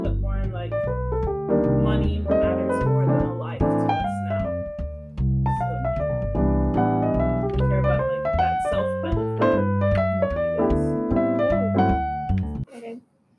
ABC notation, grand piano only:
X:1
M:4/4
L:1/8
Q:"Swing" 1/4=152
K:G
V:1 name="Grand piano"
z3 d B A G2- | G z2 [d_e] c B A2- | A z2 g =f e d2- | d z2 a =f e d2- |
d z f _e =e G B d | c e f d c E A c | B d e ^c d G z2 | e d e f3 z2 |]
V:2 name="Grand piano"
z6 z [_E,G,_B,D]- | [_E,G,_B,D]2 z [G,A,C_E]3 z [=E,A,CD] | z2 [E,A,CD] z4 z | z8 |
[E,G,B,D]2 [E,G,B,D]3 z3 | z6 z [A,B,DE] | z4 z [A,B,DE]3 | [G,B,CE] z2 [F,A,CE] z4 |]